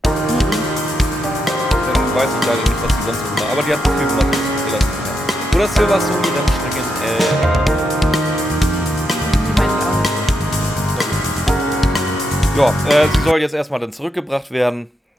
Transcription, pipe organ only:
<<
  \new Staff \with { instrumentName = "Pipe organ" } { \time 4/4 \key aes \lydian \tempo 4 = 126 << { g'1 | aes'1~ | aes'1~ | aes'1 |
g'1 | r1 | ges'1 | } \\ { ees'1 | c'1 | des'1 | ees'1 |
ees'1~ | ees'1 | r1 | } >> }
  \new Staff \with { instrumentName = "Pipe organ" } { \clef bass \time 4/4 \key aes \lydian << { bes1~ | bes1~ | bes1 | c'1 |
bes1 | aes1~ | aes1 | } \\ { f1 | ees1 | ges1 | f1 |
f1 | c1 | des1 | } >> }
>>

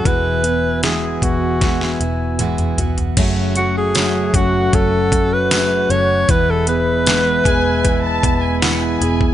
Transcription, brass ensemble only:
\new Staff \with { instrumentName = "Brass ensemble" } { \time 4/4 \key fis \minor \tempo 4 = 77 <fis' b' e'' gis''>1 | <a fis' cis'' fis''>1 | <gis b' e'' b''>1 | }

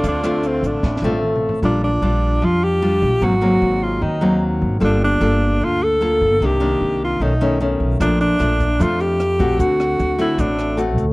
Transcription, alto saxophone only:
\new Staff \with { instrumentName = "Alto saxophone" } { \time 4/4 \key bes \lydian \tempo 4 = 151 d'4 c'8 d'4. r4 | d'8 d'4. f'8 g'4. | fis'4. f'8 dis'4 r4 | d'8 d'4. f'8 a'4. |
g'4. f'8 dis'4 r4 | d'8 d'4. f'8 g'4. | fis'4. e'8 d'4 r4 | }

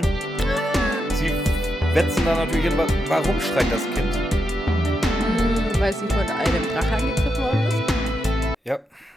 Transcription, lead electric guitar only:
\new Staff \with { instrumentName = "Lead electric guitar" } { \time 4/4 \key e \phrygian \tempo 4 = 84 g'8 a'4 b'2 a'8 | g'8 f'4. g'4 a'4 | g'8 a'4 b'2 a'8 | }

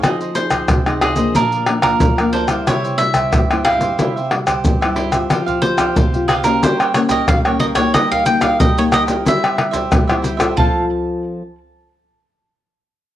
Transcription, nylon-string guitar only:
\new Staff \with { instrumentName = "Nylon-string guitar" } { \time 4/4 \key f \minor \tempo 4 = 91 << { f4 c4 bes,4 r4 | c4 g,4 c4 g,4 | f4 c4 g4 g4 | g4 g4 g4 g4 |
<f c' f' a'>8 r2. r8 | } \\ { <c' ees' aes'>8 <c' ees' aes'>8. <c' ees' aes'>8 <f bes d'>8. <f bes d'>8 r16 <f bes d'>8 <g c' e'>16~ | <g c' e'>8 <g c' e'>8. <g c' e'>8 <g c' e'>16 <g c' e'>16 r16 <g c'>8. <g c' e'>8 <c' f' g'>16~ | <c' f' g'>8 <c' f' g'>8 r16 <c' f' g'>8 <bes des' g'>8. <bes des' g'>8. <bes des' g'>8 <bes ees' g'>16~ | <bes ees' g'>8 <bes ees' g'>8 r16 <bes ees' g'>8 <c' e' g'>8. <c' e' g'>8 r16 <c' e' g'>8 <c' f' a'>16~ |
<c' f' a'>8 r2. r8 | } >> }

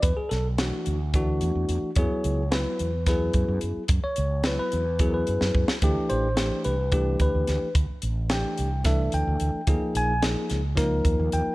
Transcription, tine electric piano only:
<<
  \new Staff \with { instrumentName = "Tine electric piano" } { \time 7/8 \key fis \minor \tempo 4 = 109 b'16 gis'16 a'8 r2 r8 | cis''4 b'4 b'4 r8 | r16 cis''4 b'4 <ais' b'>4 r16 | r8 c''4 b'4 b'4 |
r4 g''4 e''8 g''4~ | g''8 gis''8 r2 g''8 | }
  \new Staff \with { instrumentName = "Tine electric piano" } { \time 7/8 \key fis \minor r4 <e a d' fis'>8 r8 <e a d' fis'>4. | <fis b e' gis'>4 <fis b e'>8 r8 <fis b e' gis'>4. | r4 <fis b e' b'>8 r8 <fis b e' gis'>4. | <e a d' g'>4 <e a d' g'>8 r8 <e a d' g'>4. |
r4 <e a d' g'>8 r8 <e a d' a'>4. | <eis ais dis' gis'>4 <eis ais dis' gis'>8 r8 <eis ais dis' ais'>4. | }
>>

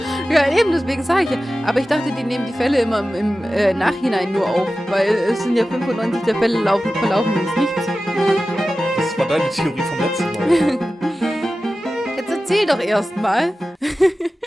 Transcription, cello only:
\new Staff \with { instrumentName = "Cello" } { \time 6/8 \key f \minor \tempo 4. = 97 f,4. f,4. | bes,4. c4. | f,4. f,4. | f'8 g'8 aes'16 bes'16 c''8 bes'8 aes'8 |
bes'8 g'8 f'8 des'4 f'8 | g'8 aes'8 bes'16 c''16 des''8 c''8 bes'8 | c''8 bes'8 aes'8 g'8 aes'8 ees''16 des''16 | c''8 bes'8 c''16 des''16 c''8 aes'8 bes'8 |
c''8 aes'8 bes'16 c''16 r4. | ees'8 f'8 g'16 aes'16 bes'8 aes'8 g'8 | f'4. r4. | }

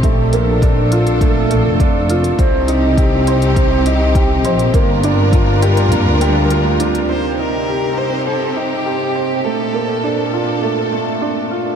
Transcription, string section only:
\new Staff \with { instrumentName = "String section" } { \time 4/4 \key c \dorian \tempo 4 = 102 <d' a'>1 | <c c' ees' g'>1 | <g d' f' bes'>1 | <c c' ees' g'>1 |
<bes, d' a'>1 | }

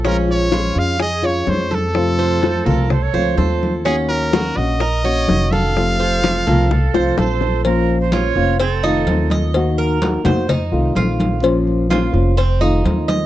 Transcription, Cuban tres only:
\new Staff \with { instrumentName = "Cuban tres" } { \time 4/4 \key f \phrygian \tempo 4 = 126 des'4 f'4 aes'8 des''4 a'8~ | a'8 c''4 a'4 c''8 a'4 | des'4 ges'4 bes'8 des''4 a'8~ | a'8 c''4 a'4 c''8 a'4 |
\key bes \minor r4 f'4 c'8 ees'4 ees''8~ | ees''8 bes'4 c''8 ees'4 f'4 | r4 f'4 c'8 ees'4 ees''8 | }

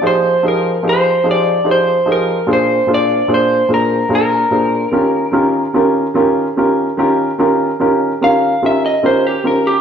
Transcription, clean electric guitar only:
\new Staff \with { instrumentName = "Clean electric guitar" } { \time 12/8 \key ees \major \tempo 4. = 49 c''8 bes'8 c''8 d''8 c''8 bes'8 c''8 d''8 c''8 bes'8 bes'4~ | bes'4 r2. f''8 e''16 ees''16 c''16 g'16 bes'16 g'16 | }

